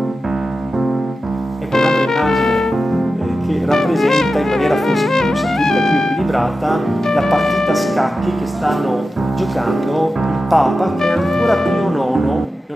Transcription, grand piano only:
0.24 0.67 C2 medium
0.73 1.08 C3 medium
0.73 1.08 A3 medium
0.73 1.08 C4 soft
0.73 1.08 F4 medium
1.23 1.66 C2 medium
1.72 2.07 C3 medium
1.72 2.07 A3 medium
1.72 2.07 C4 medium
1.72 2.08 F4 medium
2.22 2.65 C2 medium
2.72 3.06 C3 medium
2.72 3.06 A3 medium
2.72 3.07 C4 medium
2.72 3.07 F4 medium
3.21 3.64 F2 medium
3.70 4.05 G#3 medium
3.70 4.05 D4 soft
3.70 4.05 F4 soft
3.70 4.05 G4 medium
4.20 4.63 C2 medium
4.69 5.05 G#3 medium
4.69 5.05 D4 medium
4.69 5.05 F4 soft
4.69 5.05 G4 medium
5.19 5.62 C2 medium
5.69 6.04 G#3 medium
5.69 6.04 D4 medium
5.69 6.04 F4 medium
5.69 6.04 G4 medium
6.19 6.62 C2 medium
6.68 7.03 G#3 medium
6.68 7.03 D4 soft
6.68 7.03 F4 medium
6.68 7.03 G4 medium
7.18 7.61 C2 medium
7.67 8.03 G#3 medium
7.67 8.03 D4 medium
7.67 8.03 F4 soft
7.67 8.03 G4 medium
8.17 8.60 C2 medium
8.67 9.02 G#3 medium
8.67 9.02 D4 medium
8.67 9.02 F4 soft
8.67 9.02 G4 medium
9.16 9.60 C2 medium
9.16 9.60 C3 medium
9.66 10.01 G#3 medium
9.66 10.01 D4 medium
9.66 10.01 F4 medium
9.66 10.02 G4 medium
10.16 10.59 C2 medium
10.16 10.59 C3 medium
10.65 11.01 G#3 medium
10.65 11.00 D4 soft
10.65 11.01 F4 medium
10.65 11.01 G4 medium
11.16 11.59 F2 medium
11.16 11.59 F3 medium
11.65 12.01 F3 medium
11.65 12.01 A#3 medium
11.65 12.01 F4 soft
11.65 12.01 G4 medium
12.14 12.45 D2 medium
12.14 12.45 D3 medium

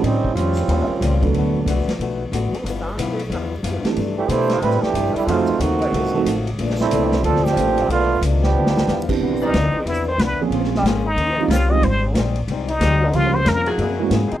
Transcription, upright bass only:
0.03 0.35 A2 medium
0.35 0.67 F2 medium
0.68 0.88 D#2 medium
0.89 muted upright bass stroke soft
1.01 1.32 C#2 medium
1.33 1.65 D2 medium
1.66 1.86 C2 medium
1.87 muted upright bass stroke soft
1.99 2.31 B1 medium
2.32 2.51 A1 medium
2.52 muted upright bass stroke soft
2.64 2.97 G1 medium
2.98 3.29 B1 medium
3.30 3.62 E2 medium
3.63 3.82 F#2 medium
3.84 muted upright bass stroke soft
3.96 4.28 G2 medium
4.28 4.61 B2 medium
4.62 4.81 A2 medium
4.82 muted upright bass stroke soft
4.94 5.13 G2 medium
5.15 muted upright bass stroke soft
5.27 5.59 F2 medium
5.60 5.92 D#2 medium
5.93 6.25 C2 medium
6.25 6.57 A1 medium
6.59 6.90 A#1 medium
6.91 7.23 C2 medium
7.23 7.55 D2 medium
7.56 7.88 A1 medium
7.88 8.21 B1 medium
8.21 8.54 C#2 medium
8.55 8.87 D2 medium
8.87 9.19 E2 medium
9.21 9.53 C2 medium
9.53 9.73 D2 medium
9.74 muted upright bass stroke soft
9.85 10.18 E2 medium
10.18 10.38 C2 medium
10.39 muted upright bass stroke soft
10.50 10.82 A#1 medium
10.83 11.16 G#1 medium
11.16 11.48 D#2 medium
11.48 11.81 C2 medium
11.82 12.14 G#1 medium
12.14 12.47 A#1 medium
12.48 12.79 C2 medium
12.80 13.12 D2 medium
13.12 13.45 C#2 medium
13.45 13.77 F2 medium
13.78 14.10 F#2 medium
14.10 14.30 G#2 medium
14.32 muted upright bass stroke soft

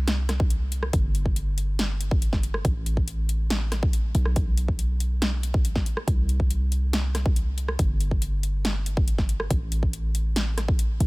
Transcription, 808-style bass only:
0.00 0.91 C2 medium
0.93 2.63 G1 medium
2.65 4.13 A1 medium
4.15 5.84 B1 medium
6.08 7.77 C2 medium
7.79 9.48 G1 medium
9.50 10.98 A1 medium
11.00 11.07 B1 medium

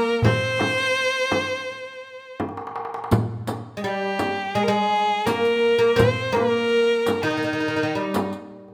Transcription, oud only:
0.00 0.25 A#3 medium
0.24 2.36 C4 medium
3.77 3.84 G#3 soft
3.84 4.55 G3 medium
4.55 4.67 G#3 medium
4.68 5.26 G#3 medium
5.27 5.77 A#3 medium
5.79 5.96 A#3 medium
5.96 6.35 C4 medium
6.33 7.26 A#3 medium
7.23 7.29 D#3 medium
7.30 7.36 D#3 soft
7.37 7.43 D#3 soft
7.44 7.52 D#3 soft
7.53 7.59 D#3 soft
7.60 7.67 D#3 soft
7.68 7.75 D#3 soft
7.76 7.82 D#3 soft
7.83 7.91 D#3 soft
7.95 8.29 G3 soft

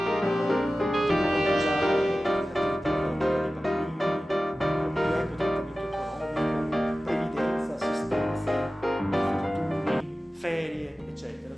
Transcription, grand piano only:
0.00 0.18 A#1 medium
0.00 0.18 A#2 medium
0.06 0.22 G#3 medium
0.06 0.22 D#4 medium
0.06 0.22 F4 medium
0.06 0.23 A#4 medium
0.22 1.06 A#1 medium
0.22 1.06 A#2 medium
0.49 0.62 G#3 medium
0.49 0.62 C4 medium
0.49 0.62 D4 medium
0.49 0.62 A#4 medium
0.80 0.98 G#3 medium
0.80 0.98 C4 medium
0.80 0.98 D4 medium
0.80 0.98 G#4 medium
1.09 2.81 D#2 medium
1.09 2.81 D#3 medium
1.09 1.31 G3 medium
1.09 1.31 D#4 medium
1.09 1.31 F4 medium
1.09 1.31 D5 medium
1.45 1.61 G3 medium
1.45 1.61 D#4 medium
1.45 1.61 F4 medium
1.45 1.61 D5 medium
1.81 1.98 G3 medium
1.81 1.99 D#4 medium
1.81 1.99 F4 medium
1.81 1.99 A#4 medium
2.25 2.37 G3 medium
2.25 2.38 D#4 medium
2.25 2.38 F4 medium
2.25 2.38 D5 medium
2.55 2.73 G3 medium
2.55 2.73 D#4 medium
2.55 2.73 F4 medium
2.55 2.73 D5 medium
2.85 4.56 D#2 medium
2.85 4.56 D#3 medium
2.85 3.06 G3 medium
2.85 3.06 D#4 medium
2.85 3.06 F4 medium
2.85 3.07 D5 medium
3.20 3.43 G3 medium
3.20 3.43 D#4 medium
3.20 3.44 F4 medium
3.20 3.44 C5 medium
3.64 3.80 G3 medium
3.64 3.80 D#4 medium
3.64 3.80 F4 medium
3.64 3.80 D#5 medium
4.00 4.13 G3 medium
4.00 4.13 D#4 medium
4.00 4.13 F4 medium
4.00 4.13 D5 medium
4.29 4.48 G3 medium
4.29 4.48 D#4 medium
4.29 4.49 F4 medium
4.29 4.48 D5 medium
4.60 6.32 D#2 medium
4.60 6.32 D#3 medium
4.60 4.82 G3 medium
4.60 4.82 D#4 medium
4.60 4.82 F4 medium
4.60 4.82 D5 medium
4.96 5.19 G3 medium
4.96 5.19 D#4 medium
4.96 5.19 F4 medium
4.96 5.19 A#4 medium
5.39 5.55 G3 medium
5.39 5.56 D#4 medium
5.39 5.56 F4 medium
5.39 5.56 D5 medium
5.76 5.92 G4 soft
5.76 5.91 D5 medium
5.93 6.19 D5 medium
5.93 6.19 G5 medium
6.20 6.62 A#4 soft
6.20 6.62 D#5 medium
6.36 8.08 D#2 medium
6.36 8.08 D#3 medium
6.36 6.57 A#3 medium
6.36 6.57 D#4 medium
6.36 6.58 G4 medium
6.36 6.58 D5 medium
6.72 6.88 A#3 medium
6.72 6.88 D#4 medium
6.72 6.88 G4 medium
6.72 6.88 D5 medium
7.07 7.20 A#3 medium
7.07 7.20 D#4 medium
7.07 7.20 G4 medium
7.07 7.20 F5 medium
7.37 7.60 A#3 medium
7.37 7.60 D#4 medium
7.37 7.60 G4 medium
7.37 7.60 C5 medium
7.81 8.00 A#3 medium
7.81 8.00 D#4 medium
7.81 8.00 G4 medium
7.81 8.00 D5 medium
8.11 8.95 G#1 medium
8.11 8.95 G#2 medium
8.11 8.33 C4 medium
8.11 8.33 F4 medium
8.11 8.33 G#4 medium
8.11 8.33 D#5 medium
8.47 8.63 C4 medium
8.47 8.63 F4 medium
8.47 8.63 G#4 medium
8.47 8.63 D#5 medium
8.83 8.95 C4 medium
8.83 8.96 F4 medium
8.83 8.96 G#4 medium
8.83 8.96 A#4 medium
8.99 9.83 G1 medium
8.99 9.83 G2 medium
9.12 9.35 B3 medium
9.12 9.36 F4 medium
9.12 9.27 G4 medium
9.12 9.26 D5 medium
9.27 9.43 D5 medium
9.27 9.42 G5 medium
9.43 9.70 B4 medium
9.43 9.70 F5 medium
9.71 9.86 G4 soft
9.71 10.01 D5 medium
9.87 10.01 C2 medium
9.87 10.01 C3 medium
9.87 10.01 A#3 medium
9.87 10.01 D#4 medium
9.87 10.01 G4 medium
9.87 10.01 C5 medium

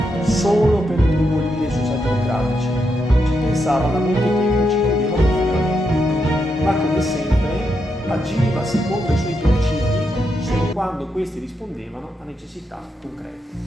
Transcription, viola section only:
0.00 0.26 A#4 soft
0.28 0.36 A#4 soft
0.63 0.71 A#4 soft
0.99 1.32 B4 medium
1.33 1.41 B4 soft
1.69 1.77 B4 soft
2.03 2.37 B4 medium
2.39 2.47 B4 soft
2.75 2.83 B4 soft
3.10 3.42 B4 medium
3.45 3.53 B4 soft
3.80 3.88 B4 soft
4.15 4.47 B4 medium
4.50 4.58 B4 medium
4.83 4.91 B4 medium
5.18 5.50 A#4 medium
5.53 5.61 A#4 medium
5.89 5.97 A#4 medium
6.23 6.57 A#4 medium
6.60 6.68 A#4 soft
6.96 7.04 A#4 soft
7.31 7.64 A#4 soft
7.66 7.74 A#4 soft
8.02 8.10 A#4 soft
8.37 8.71 A#4 soft
8.73 8.81 A#4 soft
9.10 9.18 A#4 soft
10.50 10.73 G#4 medium

